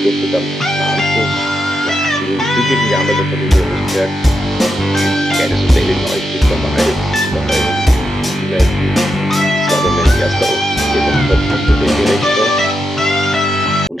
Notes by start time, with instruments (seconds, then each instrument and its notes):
Already playing: distorted electric guitar G2 D3 G3, tonewheel organ B3 D4 G4 B4
0.62 lead electric guitar G5
0.99 lead electric guitar F5
1.32 distorted electric guitar G2 D3 G3
1.88 lead electric guitar E5
2.06 lead electric guitar D5
2.40 lead electric guitar B4
3.49 picked electric bass G1, distorted electric guitar G2 D3 G3, tonewheel organ F4, kick, closed hi-hat
3.88 closed hi-hat
4.24 picked electric bass G1, kick, closed hi-hat
4.60 snare, closed hi-hat
4.78 picked electric bass G2
4.95 lead electric guitar G5, closed hi-hat
5.31 lead electric guitar F5, closed hi-hat
5.51 picked electric bass G1
5.68 picked electric bass G1, distorted electric guitar G2 D3 G3, kick, closed hi-hat
6.07 closed hi-hat
6.42 picked electric bass D2, kick, closed hi-hat
6.78 snare, closed hi-hat
6.96 picked electric bass G1
7.13 lead electric guitar A5, closed hi-hat
7.32 picked electric bass D2
7.49 lead electric guitar G5, closed hi-hat
7.84 picked electric bass G1, distorted electric guitar G2 D3 G3, kick, closed hi-hat
8.23 closed hi-hat
8.59 picked electric bass G1, kick, closed hi-hat
8.96 snare, closed hi-hat
9.13 picked electric bass G2
9.31 lead electric guitar E5, closed hi-hat
9.69 lead electric guitar D5, closed hi-hat
9.86 picked electric bass G1
10.02 picked electric bass G1, distorted electric guitar G2 D3 G3, lead electric guitar G5, kick
10.07 closed hi-hat
10.42 closed hi-hat
10.77 picked electric bass D2, closed hi-hat
11.14 high tom
11.20 lead electric guitar F5
11.32 picked electric bass G1, kick
11.50 mid tom
11.68 picked electric bass D2, kick
11.87 snare
12.05 snare
12.20 distorted electric guitar G2 D3 G3, tonewheel organ B3 D4 G4 B4, lead electric guitar D5
12.59 lead electric guitar E5
12.98 lead electric guitar F5
13.34 lead electric guitar E5
13.65 distorted electric guitar G2 D3 G3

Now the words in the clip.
durfte dann im Anschluss nach vielen glücklichen Jahren bei der Familie Rosenberg ein kleines Hotel in Neustift am Walde, das ist in der heurigen Gegend von Wien leiten. Das war dann mein erster offizieller Job als Hoteldirektor und